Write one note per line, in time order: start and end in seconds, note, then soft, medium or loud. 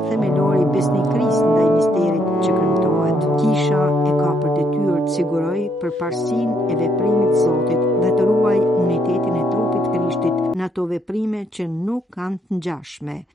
0.00 0.18 A2 medium
0.00 0.81 C#4 medium
0.17 1.84 B2 soft
0.17 0.69 D3 medium
0.17 1.17 D4 soft
0.67 1.20 C#3 medium
1.18 1.91 A3 medium
1.18 1.83 D4 soft
1.18 2.17 D4 soft
1.92 2.15 G3 soft
2.15 3.17 A2 soft
2.15 2.91 F#3 medium
2.15 3.16 E4 soft
2.15 3.18 G4 soft
2.90 3.16 E3 soft
3.14 5.14 D3 soft
3.14 5.76 D3 soft
3.14 5.63 F#4 soft
3.14 4.07 F#4 soft
4.16 4.67 F#4 soft
4.65 5.15 D4 soft
5.14 6.09 B4 soft
6.09 10.54 B2 soft
6.09 8.79 D4 soft
6.09 6.57 F#4 medium
6.09 8.79 F#4 soft
6.55 6.99 G4 medium
7.00 7.49 A4 medium
7.48 7.95 B4 medium
7.93 8.85 A4 medium
8.83 10.53 C#4 soft
8.83 10.38 E4 soft
8.83 9.71 G4 medium
9.69 10.14 F#4 medium
10.12 10.54 E4 medium